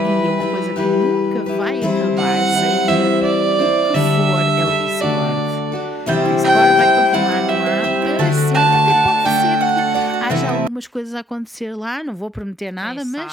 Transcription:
0.00 0.78 E3 medium
0.00 0.40 G3 medium
0.00 0.41 E4 medium
0.00 0.41 G4 medium
0.00 0.42 B4 medium
0.00 0.77 B4 medium
0.40 0.76 G3 medium
0.40 0.76 E4 medium
0.40 0.75 G4 medium
0.40 0.75 B4 medium
0.76 1.48 E3 medium
0.76 1.82 G3 soft
0.76 1.48 E4 medium
0.76 1.48 G4 medium
0.76 1.45 B4 medium
0.76 1.53 B4 medium
1.46 1.83 E4 soft
1.46 1.83 G4 soft
1.46 1.82 B4 soft
1.82 2.53 E3 medium
1.82 2.51 G3 medium
1.82 2.52 C4 medium
1.82 2.53 E4 medium
1.82 2.54 C5 medium
2.17 2.89 F#5 loud
2.52 2.88 G3 medium
2.52 2.88 C4 medium
2.52 2.87 E4 medium
2.52 2.87 C5 medium
2.88 3.60 E3 soft
2.88 3.60 G3 medium
2.88 3.60 C4 medium
2.88 3.59 E4 medium
2.88 3.58 C5 medium
2.88 3.23 E5 medium
3.23 3.96 D5 medium
3.59 3.95 C4 soft
3.59 3.95 E4 soft
3.59 3.95 C5 medium
3.94 4.65 D3 medium
3.94 4.64 G3 medium
3.94 4.65 D4 medium
3.94 4.66 G4 medium
3.94 4.66 A4 medium
3.94 5.02 E5 medium
4.65 5.01 G3 soft
4.65 5.01 D4 medium
4.65 5.02 G4 medium
4.65 5.00 A4 medium
5.01 5.73 D3 soft
5.01 5.73 A3 soft
5.01 5.73 D4 medium
5.01 5.72 F#4 medium
5.01 5.71 A4 medium
5.01 5.81 D5 medium
5.72 6.07 D4 soft
5.72 6.07 F#4 soft
5.72 6.07 A4 medium
6.06 6.77 C3 medium
6.06 6.78 E3 medium
6.06 6.76 G3 medium
6.06 7.13 G3 medium
6.06 6.77 C4 medium
6.06 6.78 E4 medium
6.06 6.79 C5 medium
6.06 6.42 G5 medium
6.25 6.95 E4 medium
6.43 6.78 G5 medium
6.43 7.15 G5 loud
6.61 7.65 C5 medium
6.77 7.13 G3 medium
6.77 7.14 C4 medium
6.77 7.13 E4 medium
6.77 7.12 C5 medium
6.77 7.14 G5 medium
6.96 7.30 E4 soft
7.13 7.85 C3 soft
7.13 7.85 E3 medium
7.13 8.18 G3 medium
7.13 7.85 G3 medium
7.13 7.84 C4 medium
7.13 7.84 E4 medium
7.13 7.82 C5 medium
7.13 7.50 F#5 medium
7.32 8.01 E4 medium
7.49 8.19 E5 medium
7.49 7.83 G5 medium
7.66 8.26 C5 medium
7.83 8.19 G3 soft
7.83 8.20 C4 soft
7.83 8.20 E4 medium
7.83 8.19 C5 medium
7.83 8.19 G5 medium
8.02 8.27 E4 soft
8.19 8.90 D3 medium
8.19 9.25 A3 medium
8.19 8.88 A3 medium
8.19 8.89 D4 medium
8.19 8.89 F#4 medium
8.19 8.90 D5 medium
8.19 8.54 F#5 medium
8.37 9.07 F#4 medium
8.54 8.89 F#5 medium
8.54 9.27 A5 loud
8.72 9.78 A4 medium
8.88 9.24 A3 medium
8.88 9.24 D4 medium
8.88 9.26 F#4 medium
8.88 9.23 D5 medium
8.88 9.25 F#5 medium
9.08 9.42 F#4 soft
9.24 9.96 D3 soft
9.24 10.30 A3 medium
9.24 9.96 D4 medium
9.24 9.93 D5 medium
9.24 9.63 G5 medium
9.43 10.12 F#4 medium
9.61 9.94 F#5 medium
9.61 10.32 F#5 medium
9.78 10.68 A4 medium
9.94 10.30 D4 soft
9.94 10.31 F#4 soft
9.94 10.31 D5 medium
9.94 10.31 F#5 medium
10.14 10.38 F#4 medium
10.30 10.68 C3 medium
10.30 10.68 E3 medium
10.30 10.68 A3 medium
10.30 10.68 C4 medium
10.30 10.68 E4 medium
10.30 10.68 B4 medium
10.30 10.65 E5 medium
10.49 10.68 E4 medium

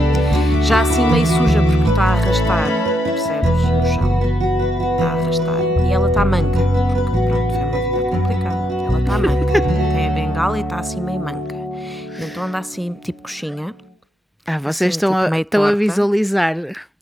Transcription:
0.00 0.28 C#2 medium
0.00 0.39 G3 medium
0.00 0.12 B3 medium
0.00 0.40 D4 medium
0.00 0.28 A4 medium
0.00 0.33 A4 medium
0.00 0.28 G5 medium
0.00 0.28 B5 medium
0.13 0.40 B3 medium
0.30 1.44 D2 loud
0.30 1.95 D3 medium
0.30 1.85 F#4 medium
0.30 0.70 F#4 medium
0.30 1.85 E5 medium
0.30 1.85 D6 medium
0.52 1.66 A3 medium
0.72 1.27 F#4 medium
0.90 1.48 E4 medium
1.09 1.86 E3 medium
1.29 1.87 F#4 medium
1.47 1.83 D2 loud
1.47 2.45 E4 medium
1.67 1.86 A3 medium
1.86 2.60 A1 loud
1.86 3.43 A3 medium
1.86 3.41 A4 medium
1.86 2.25 B4 medium
1.86 3.41 C#5 medium
1.86 3.41 B5 medium
2.06 2.64 C#4 medium
2.26 2.85 B4 medium
2.45 3.05 E4 medium
2.65 3.23 C#4 medium
2.85 3.44 B4 medium
3.05 4.02 E4 medium
3.25 3.51 C#4 medium
3.43 3.97 E1 medium
3.43 4.97 E3 medium
3.43 3.82 B4 medium
3.63 4.21 B3 medium
3.82 4.59 B4 medium
4.01 5.72 F#1 medium
4.01 4.40 F#4 medium
4.21 5.19 B3 medium
4.40 4.79 F#4 medium
4.59 4.99 B4 medium
4.80 5.58 F#4 medium
4.98 6.23 E3 medium
4.98 5.39 B4 medium
5.19 5.78 B3 medium
5.39 6.56 B4 medium
5.58 5.97 F#4 medium
5.76 6.12 E1 medium
5.76 6.74 B3 medium
5.98 6.37 F#4 soft
6.16 6.51 F#1 medium
6.16 6.54 F#2 medium
6.37 7.13 F#4 soft
6.55 7.09 F#1 medium
6.55 8.10 F#2 medium
6.55 6.94 B4 medium
6.74 7.31 B3 soft
6.95 7.71 B4 medium
7.13 8.84 A1 medium
7.13 7.52 F#4 medium
7.33 8.30 B3 medium
7.52 7.92 F#4 soft
7.73 8.11 B4 medium
7.93 8.69 F#4 soft
8.11 9.75 F#2 medium
8.11 8.49 B4 soft
8.32 8.89 B3 medium
8.50 9.28 B4 medium
8.70 9.09 F#4 soft
8.89 9.24 B1 medium
8.89 9.73 B3 soft
9.09 9.49 F#4 soft
9.28 9.63 C#2 medium
9.28 9.75 B4 medium
9.49 9.78 F#4 soft
9.62 13.84 D2 medium
9.62 13.84 D3 medium
9.68 13.90 F#3 medium
9.74 13.95 A3 medium
9.79 14.00 F#4 medium
9.79 14.04 A4 medium

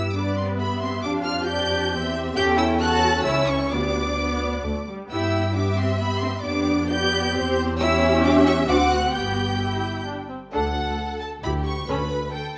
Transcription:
0.00 1.01 G2 medium
0.00 0.12 B3 medium
0.00 0.11 E4 loud
0.00 0.12 G4 medium
0.00 0.12 E6 loud
0.14 1.03 B3 medium
0.14 0.37 D4 medium
0.14 0.60 B4 medium
0.14 0.57 D5 medium
0.14 0.37 D6 medium
0.36 0.59 C4 medium
0.36 0.45 C6 medium
0.58 0.81 B3 medium
0.58 1.93 G4 medium
0.58 1.04 E5 medium
0.58 0.82 B5 loud
0.81 0.89 C4 medium
0.81 1.04 C6 loud
1.03 1.92 F2 loud
1.03 1.26 D4 loud
1.03 1.49 D4 medium
1.03 1.49 F5 medium
1.03 1.11 D6 loud
1.24 1.48 F4 loud
1.24 1.47 F6 loud
1.47 1.93 D4 medium
1.47 2.15 G4 loud
1.47 2.13 G6 loud
1.51 1.94 D5 medium
1.94 2.36 E2 medium
1.94 2.38 C4 medium
1.94 2.37 G4 medium
1.94 2.37 E5 loud
2.36 3.25 E2 loud
2.36 2.81 C#4 loud
2.36 2.58 G4 loud
2.36 2.81 A4 medium
2.36 2.83 G5 medium
2.36 2.45 G6 loud
2.58 2.81 E4 loud
2.58 2.66 E6 loud
2.81 3.71 C#4 loud
2.81 3.26 F#4 loud
2.81 3.26 A4 loud
2.81 3.27 A5 loud
2.81 3.26 F#6 loud
3.25 3.71 C#2 loud
3.25 3.49 E4 loud
3.25 3.72 E4 medium
3.25 3.71 C#5 loud
3.25 3.48 E6 loud
3.48 3.72 C#4 loud
3.48 3.72 C#6 loud
3.72 4.62 D2 medium
3.72 4.14 B3 medium
3.72 4.87 D4 loud
3.72 4.13 G4 medium
3.72 4.88 D5 medium
3.72 4.87 D6 loud
4.18 4.61 B3 loud
4.63 4.71 D2 medium
4.63 4.88 A3 medium
4.88 5.10 G3 medium
5.10 6.40 G2 medium
5.10 5.53 B3 medium
5.10 5.53 E4 loud
5.10 5.53 G4 medium
5.10 5.53 G5 medium
5.10 5.53 E6 loud
5.55 5.99 B3 medium
5.55 5.78 D4 medium
5.55 5.99 G4 medium
5.55 6.43 E5 loud
5.55 5.78 D6 medium
5.77 5.99 C4 loud
5.77 6.00 C6 loud
5.99 6.07 B3 loud
5.99 6.43 B3 medium
5.99 6.43 G4 medium
5.99 6.21 B5 loud
6.21 6.30 C4 loud
6.21 6.44 C6 loud
6.43 7.33 F2 medium
6.43 6.89 B3 medium
6.43 6.89 D4 loud
6.43 6.89 G4 medium
6.43 7.36 D5 medium
6.43 6.89 D6 loud
6.90 7.35 B3 loud
6.90 7.58 G4 loud
6.90 7.34 G4 loud
6.90 7.56 G6 loud
7.35 8.68 E2 loud
7.35 7.80 C4 loud
7.35 7.79 G4 loud
7.35 7.80 C5 loud
7.78 8.67 C#4 loud
7.78 8.21 E4 loud
7.78 8.67 G4 loud
7.78 8.24 C#5 loud
7.78 8.20 E6 loud
8.23 8.46 D4 loud
8.23 8.67 E5 loud
8.23 8.32 D6 loud
8.45 8.68 C#4 loud
8.45 8.55 C#6 loud
8.67 9.14 D2 loud
8.67 9.14 C4 medium
8.67 8.75 D4 loud
8.67 9.15 F#4 loud
8.67 9.14 F#5 loud
8.67 8.91 D6 loud
8.91 9.14 F#4 loud
8.91 9.14 F#6 loud
9.12 10.33 G1 medium
9.12 9.56 B3 medium
9.12 10.04 G4 loud
9.12 9.55 G4 medium
9.12 10.30 G5 medium
9.12 10.05 G6 loud
9.61 10.04 E4 loud
10.07 10.31 D4 medium
10.29 10.37 C4 medium
10.52 10.91 D2 medium
10.52 10.91 D2 loud
10.52 10.74 D4 medium
10.52 10.74 A4 medium
10.52 11.39 A4 medium
10.52 11.17 F#5 loud
11.21 11.29 A5 loud
11.42 11.80 D2 medium
11.42 11.80 D2 loud
11.42 11.64 E4 medium
11.42 11.64 G4 medium
11.42 11.87 G4 medium
11.42 11.52 B5 loud
11.66 11.88 C#6 loud
11.87 12.25 D2 medium
11.87 12.09 C#4 medium
11.87 12.09 A4 medium
11.87 12.32 B4 medium
11.87 12.34 B5 loud
12.33 12.57 A4 medium
12.33 12.55 G5 loud

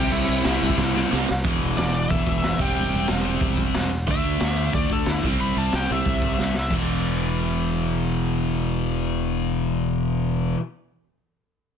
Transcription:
0.00 0.44 C3 medium
0.00 0.45 G3 loud
0.00 0.46 C4 loud
0.00 0.11 G4 medium
0.00 0.11 G5 loud
0.12 0.25 C2 loud
0.12 1.07 E4 medium
0.12 1.07 E5 medium
0.12 crash medium
0.27 0.42 C2 medium
0.27 crash medium
0.44 0.58 C2 loud
0.44 0.94 C3 medium
0.44 0.94 G3 medium
0.44 0.93 C4 loud
0.44 snare loud
0.44 crash medium
0.61 0.75 C2 medium
0.61 crash medium
0.69 kick medium
0.78 1.03 C2 loud
0.78 kick loud
0.78 snare medium
0.94 1.28 C3 medium
0.94 1.27 G3 medium
0.94 1.26 C4 medium
0.94 snare medium
1.11 1.25 C2 loud
1.11 1.27 C3 medium
1.11 1.27 G3 medium
1.11 1.28 C4 medium
1.11 snare loud
1.29 1.42 C2 medium
1.29 snare loud
1.44 1.59 E1 medium
1.44 2.08 E2 medium
1.44 2.10 B2 medium
1.44 2.10 E3 medium
1.44 kick loud
1.44 open hi-hat medium
1.61 1.77 E1 medium
1.61 open hi-hat medium
1.77 2.08 E1 medium
1.77 1.93 D5 loud
1.77 snare loud
1.77 open hi-hat medium
1.94 2.11 D5 medium
1.94 open hi-hat medium
2.09 2.25 E1 medium
2.09 2.58 E2 medium
2.09 2.57 B2 medium
2.09 2.59 E3 medium
2.09 2.58 E5 medium
2.09 kick loud
2.09 open hi-hat medium
2.27 2.42 E1 medium
2.27 kick medium
2.27 open hi-hat medium
2.43 2.59 E1 medium
2.43 snare loud
2.43 open hi-hat medium
2.58 2.74 E1 medium
2.58 3.24 C3 medium
2.58 3.24 G3 medium
2.58 3.23 C4 loud
2.58 2.74 G5 medium
2.58 kick medium
2.58 open hi-hat medium
2.75 2.92 E1 medium
2.75 3.08 G5 medium
2.75 open hi-hat medium
2.92 3.08 E1 medium
2.92 open hi-hat medium
3.08 3.24 E1 medium
3.08 snare loud
3.08 open hi-hat medium
3.24 3.40 E1 medium
3.24 3.91 C3 medium
3.24 3.90 G3 medium
3.24 3.90 C4 medium
3.24 open hi-hat medium
3.41 3.71 E1 medium
3.41 kick loud
3.41 open hi-hat medium
3.57 kick medium
3.57 open hi-hat medium
3.74 4.05 E1 medium
3.74 snare loud
3.74 open hi-hat medium
3.90 open hi-hat medium
4.07 4.22 D2 loud
4.07 4.72 D3 medium
4.07 4.73 A3 medium
4.07 4.74 D4 medium
4.07 kick loud
4.07 open hi-hat medium
4.11 4.73 E5 loud
4.24 4.39 D2 medium
4.24 open hi-hat medium
4.40 4.70 D2 medium
4.40 snare loud
4.40 open hi-hat medium
4.57 open hi-hat medium
4.73 4.88 D2 medium
4.73 5.22 D3 medium
4.73 5.23 A3 medium
4.73 5.24 D4 medium
4.73 4.90 D5 medium
4.73 kick loud
4.73 open hi-hat medium
4.89 5.05 D2 medium
4.89 5.07 A4 medium
4.89 kick medium
4.89 open hi-hat medium
5.06 5.21 D2 medium
5.06 5.24 E4 loud
5.06 snare loud
5.06 open hi-hat medium
5.23 5.38 C2 medium
5.23 5.88 C3 medium
5.23 5.89 G3 loud
5.23 5.88 C4 medium
5.23 kick medium
5.23 open hi-hat soft
5.40 5.55 C2 medium
5.40 5.58 B5 medium
5.40 open hi-hat medium
5.56 5.71 C2 medium
5.56 5.75 A5 medium
5.56 open hi-hat medium
5.72 5.88 C2 medium
5.72 5.90 G5 medium
5.72 snare loud
5.72 open hi-hat medium
5.89 6.05 C2 medium
5.89 6.56 C3 medium
5.89 6.55 G3 medium
5.89 6.54 C4 medium
5.89 6.54 E5 loud
5.89 open hi-hat medium
6.05 6.35 C2 medium
6.05 kick loud
6.05 open hi-hat medium
6.22 kick medium
6.22 open hi-hat soft
6.38 6.68 C2 medium
6.38 snare medium
6.54 snare medium
6.59 6.73 E5 medium
6.70 10.53 E1 medium
6.70 10.56 E2 medium
6.70 10.59 B2 medium
6.70 kick medium
6.70 crash medium
6.74 10.60 E3 loud

